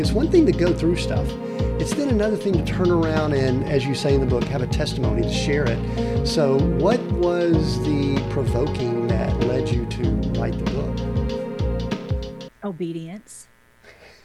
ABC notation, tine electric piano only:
X:1
M:4/4
L:1/8
Q:"Swing 16ths" 1/4=96
K:Bbm
V:1 name="Tine electric piano" clef=bass
[D,F,A,C]8 | [_C,E,G,B,]8 | [D,F,A,C]8 | [_C,E,G,B,]8 |
[D,F,A,C]8 |]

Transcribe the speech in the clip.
It's one thing to go through stuff. It's then another thing to turn around and, as you say in the book, have a testimony to share it. So, what was the provoking that led you to write the book? Obedience.